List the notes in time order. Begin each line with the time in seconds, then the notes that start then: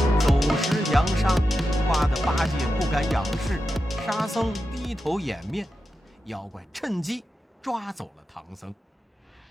Already playing: D#3 G#3 F#4 B4
0.07 G#1
0.20 cross-stick, closed hi-hat
0.28 F#1 E3 A3 F#4 C#5, kick
0.42 closed hi-hat
0.50 cross-stick
0.64 closed hi-hat
0.71 snare
0.85 closed hi-hat
0.93 G#1, kick, cross-stick
1.07 closed hi-hat
1.29 closed hi-hat
1.37 kick
1.51 closed hi-hat
1.59 snare
1.73 closed hi-hat
1.94 closed hi-hat
2.02 kick
2.16 closed hi-hat
2.24 C#2, cross-stick
2.38 closed hi-hat
2.45 snare
2.60 closed hi-hat
2.67 G#1
2.81 closed hi-hat
3.03 closed hi-hat
3.11 kick, cross-stick
3.25 closed hi-hat
3.33 snare
3.46 kick, closed hi-hat
3.55 F#1
3.69 cross-stick, closed hi-hat
3.76 A1 G#4, kick
3.91 closed hi-hat
3.98 cross-stick
4.12 closed hi-hat
4.20 snare
4.34 closed hi-hat
4.41 B1, kick, cross-stick
4.55 closed hi-hat
4.77 closed hi-hat
4.85 kick
4.99 closed hi-hat
5.07 snare
5.20 closed hi-hat
5.42 closed hi-hat
5.50 kick
5.64 closed hi-hat
5.72 E1, cross-stick
5.86 closed hi-hat
5.93 snare
6.07 closed hi-hat
6.15 B1
6.29 closed hi-hat
6.51 closed hi-hat
6.58 kick, cross-stick
6.73 closed hi-hat
6.81 snare
6.94 kick, closed hi-hat
7.02 A1
7.16 cross-stick, closed hi-hat